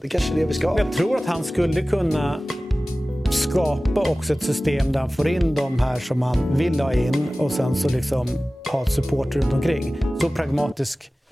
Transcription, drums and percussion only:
0.18 kick, closed hi-hat
0.58 closed hi-hat
0.78 kick
0.97 cross-stick, closed hi-hat
1.18 closed hi-hat
1.34 closed hi-hat
1.72 closed hi-hat
2.11 closed hi-hat
2.49 cross-stick, closed hi-hat
2.71 kick
2.87 closed hi-hat
3.26 kick, closed hi-hat
3.65 closed hi-hat
3.85 kick
4.05 cross-stick, closed hi-hat
4.41 closed hi-hat
4.80 kick, closed hi-hat
5.19 closed hi-hat
5.41 kick
5.57 cross-stick, closed hi-hat
5.79 kick
5.95 closed hi-hat
6.34 kick, closed hi-hat
6.73 closed hi-hat
6.94 kick
7.13 cross-stick, closed hi-hat
7.33 closed hi-hat
7.50 closed hi-hat
7.89 closed hi-hat
8.27 closed hi-hat
8.65 cross-stick, closed hi-hat
8.87 kick
9.03 closed hi-hat
9.42 kick, closed hi-hat
9.82 closed hi-hat
10.02 kick
10.20 cross-stick, closed hi-hat
10.58 closed hi-hat

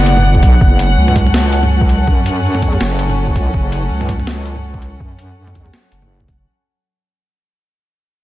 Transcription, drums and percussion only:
0.06 closed hi-hat
0.17 mid tom
0.35 kick
0.43 kick, closed hi-hat
0.61 kick
0.79 closed hi-hat
1.08 closed hi-hat, mid tom
1.16 kick, closed hi-hat, mid tom
1.26 mid tom
1.34 snare
1.53 closed hi-hat
1.63 mid tom
1.81 kick
1.89 closed hi-hat
2.07 kick
2.26 closed hi-hat
2.55 closed hi-hat, mid tom
2.62 kick, closed hi-hat, mid tom
2.73 mid tom
2.81 snare
2.99 closed hi-hat
3.09 mid tom
3.28 kick
3.36 kick, closed hi-hat
3.54 kick
3.72 closed hi-hat
4.01 closed hi-hat, mid tom
4.09 kick, closed hi-hat, mid tom
4.19 mid tom
4.27 snare
4.45 closed hi-hat
4.56 mid tom
4.74 kick
4.82 closed hi-hat
5.00 kick
5.19 closed hi-hat
5.47 closed hi-hat, mid tom
5.55 kick, closed hi-hat, mid tom
5.66 mid tom
5.74 snare
5.92 closed hi-hat
6.02 mid tom
6.20 kick
6.28 kick, closed hi-hat

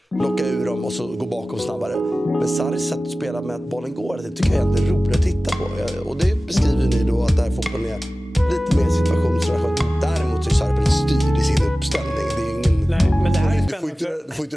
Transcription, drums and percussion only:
4.43 kick, closed hi-hat
4.77 closed hi-hat
5.14 kick, closed hi-hat
5.49 cross-stick, closed hi-hat
5.88 closed hi-hat
6.21 kick, closed hi-hat
6.57 kick, closed hi-hat
6.92 closed hi-hat
7.28 kick, closed hi-hat
7.62 cross-stick, closed hi-hat
8.02 closed hi-hat
8.35 kick, closed hi-hat
8.71 kick, closed hi-hat
9.06 closed hi-hat
9.42 closed hi-hat
9.77 cross-stick, closed hi-hat
10.16 closed hi-hat
10.50 kick, closed hi-hat
10.86 kick, closed hi-hat
11.20 closed hi-hat
11.57 kick, closed hi-hat
11.91 cross-stick, closed hi-hat
12.30 closed hi-hat
12.64 kick, closed hi-hat
13.00 kick, closed hi-hat
13.34 closed hi-hat

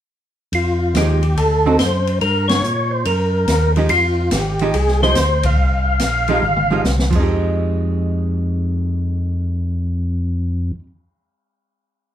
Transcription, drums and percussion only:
0.53 ride
0.95 snare, hi-hat pedal, ride
1.23 ride
1.37 ride
1.79 snare, hi-hat pedal, ride
2.07 ride
2.21 ride
2.49 snare, ride
2.64 hi-hat pedal
3.05 ride
3.48 snare, hi-hat pedal, ride
3.76 ride
3.89 ride
4.31 snare, hi-hat pedal, ride
4.59 ride
4.74 ride
4.88 snare
5.02 snare
5.15 snare, hi-hat pedal, ride
5.43 kick, ride
5.99 snare, hi-hat pedal, ride
6.28 ride
6.42 mid tom
6.56 mid tom
6.70 mid tom
6.85 snare, hi-hat pedal
6.99 snare
7.12 kick, crash

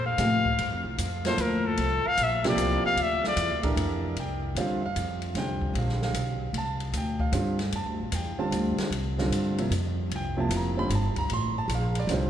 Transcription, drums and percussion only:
0.18 snare, hi-hat pedal, ride
0.45 kick
0.58 ride
0.98 hi-hat pedal, ride
1.25 snare, ride
1.38 hi-hat pedal, ride
1.77 ride
2.17 hi-hat pedal, ride
2.44 snare, ride
2.58 hi-hat pedal, ride
2.97 ride
3.24 snare
3.37 hi-hat pedal, ride
3.63 kick, ride
3.77 ride
4.16 ride
4.56 hi-hat pedal, ride
4.96 hi-hat pedal, ride
5.22 ride
5.35 snare, ride
5.61 kick
5.75 ride
5.89 snare
6.02 snare
6.14 hi-hat pedal, ride
6.54 ride
6.80 ride
6.93 hi-hat pedal, ride
7.20 kick
7.33 hi-hat pedal, ride
7.59 snare, ride
7.72 ride
8.12 hi-hat pedal, ride
8.52 hi-hat pedal, ride
8.78 snare, ride
8.92 ride
9.18 snare
9.32 hi-hat pedal, ride
9.58 ride
9.71 hi-hat pedal, ride
10.11 ride
10.50 hi-hat pedal, ride
10.90 hi-hat pedal, ride
11.16 kick, ride
11.30 ride
11.69 hi-hat pedal, ride
11.95 ride
12.09 snare, hi-hat pedal, ride

